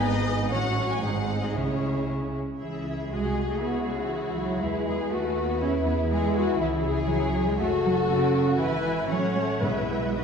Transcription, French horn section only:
2.61 3.08 C#4 soft
2.61 4.58 G#4 soft
3.12 3.62 F#4 soft
3.62 5.09 E4 soft
4.62 6.57 B4 soft
5.12 5.61 F#4 soft
5.61 7.60 E4 soft
6.60 7.57 G#4 medium
7.59 8.57 F#4 medium
7.59 8.59 A4 medium
8.60 9.07 E4 medium
8.60 9.07 B4 soft
9.11 9.63 C#4 soft
9.11 9.63 A4 soft
9.62 10.15 E4 soft
9.62 10.15 G#4 soft
10.15 10.24 D#4 soft

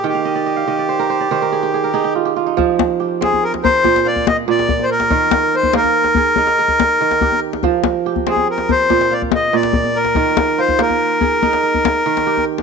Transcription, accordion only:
0.08 2.14 G4 medium
3.23 3.44 G#4 medium
3.43 3.53 A#4 medium
3.64 4.07 C5 medium
4.07 4.26 D5 medium
4.28 4.37 D#5 medium
4.50 4.85 D5 medium
4.83 4.90 C5 medium
4.91 5.56 A#4 medium
5.55 5.74 C5 medium
5.77 7.40 A#4 medium
8.29 8.48 G#4 medium
8.51 8.71 A#4 medium
8.71 9.13 C5 medium
9.13 9.22 D5 medium
9.35 9.55 D#5 medium
9.55 9.98 D5 medium
9.96 10.61 A#4 medium
10.59 10.81 C5 medium
10.81 12.45 A#4 medium

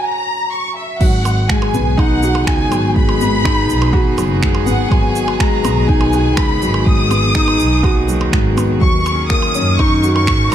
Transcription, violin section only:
0.03 0.52 A#5 loud
0.52 0.76 C#6 loud
0.76 0.99 E5 medium
1.01 1.50 F#5 medium
1.50 1.99 G#5 medium
1.98 2.47 F#5 loud
2.47 2.96 G#5 loud
2.96 4.38 B5 loud
4.68 4.90 F#5 medium
4.92 5.40 G#5 medium
5.40 5.89 A#5 medium
5.88 6.37 G#5 loud
6.37 6.86 B5 loud
6.85 8.32 D#6 loud
8.81 9.27 C#6 loud
9.30 9.79 D#6 loud
9.78 10.14 C#6 loud
10.15 10.49 C#6 loud
10.51 10.55 A#5 loud

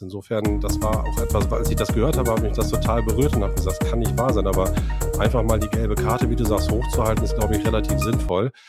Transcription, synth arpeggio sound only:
0.45 0.54 D#4 medium
0.69 0.81 D#4 medium
0.81 0.92 D#5 medium
1.05 1.16 A#5 medium
1.17 1.29 A#4 medium
1.41 1.50 D#5 medium
1.53 1.62 A#4 medium
1.77 1.88 D#5 medium
1.89 1.94 A#4 medium
2.13 2.22 F#4 medium
2.25 2.36 F#5 medium
2.37 2.46 D#4 medium
2.61 2.73 D#4 medium
2.73 2.84 D#5 medium
2.97 3.08 A#5 medium
3.09 3.21 A#4 medium
3.33 3.42 D#5 medium
3.46 3.54 A#4 medium
3.70 3.81 D#5 medium
3.81 3.87 A#4 medium
4.05 4.14 F#4 medium
4.18 4.29 F#5 medium
4.29 4.38 D#4 medium
4.53 4.65 D#4 medium
4.66 4.77 D#5 medium
4.90 5.01 A#5 medium
5.01 5.13 A#4 medium
5.25 5.34 D#5 medium
5.37 5.46 A#4 medium
5.61 5.72 D#5 medium
5.73 5.78 A#4 medium
5.97 6.06 F#4 medium
6.09 6.20 F#5 medium
6.21 6.30 D#4 medium
6.45 6.57 D#4 medium
6.57 6.68 D#5 medium
6.82 6.93 A#5 medium
6.93 7.05 A#4 medium
7.17 7.26 D#5 medium
7.30 7.38 A#4 medium
7.41 7.50 F#5 medium
7.54 7.65 D#4 medium
7.65 7.70 A#5 loud
7.77 7.83 D#4 medium
7.89 7.95 D#5 medium
8.02 8.10 D#6 loud
8.13 8.22 D#4 medium

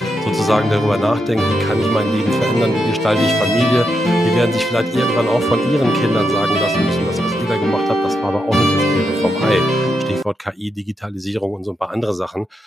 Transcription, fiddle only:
0.04 0.18 B4 medium
0.17 0.40 A4 medium
0.38 0.50 G4 medium
0.48 1.19 F4 medium
1.37 1.52 D5 loud
1.51 1.65 C5 medium
1.64 1.84 A#4 medium
1.82 1.97 D5 loud
1.96 2.17 C5 loud
2.18 2.28 A#4 medium
2.26 2.40 C5 loud
2.40 2.52 C5 medium
2.54 2.71 A#4 medium
2.73 2.96 A4 medium
2.99 3.07 A#4 medium
3.07 3.18 C5 medium
3.16 3.41 E5 loud
3.42 3.62 E5 loud
3.61 3.89 D5 loud
3.88 4.07 C5 medium
4.06 4.34 A4 loud
4.32 4.49 C5 medium
4.50 4.83 C5 medium
4.95 5.11 D5 loud
5.09 5.23 C5 medium
5.22 5.42 A#4 medium
5.41 5.54 D5 medium
5.53 5.77 C5 medium
5.76 5.86 A#4 medium
5.84 5.99 D5 loud
5.97 6.12 C5 medium
6.11 6.29 D5 medium
6.29 6.57 D5 loud
6.55 6.76 E5 loud
6.74 6.89 D5 loud
6.88 7.01 C5 medium
6.99 7.20 A#4 medium
7.19 7.33 D5 medium
7.32 7.44 C5 medium
7.45 7.62 A4 medium
7.64 8.30 G4 medium
8.52 8.76 D5 loud
8.78 8.98 C5 medium
8.97 9.44 A#4 medium
9.42 9.70 D5 loud
9.69 10.13 C5 medium

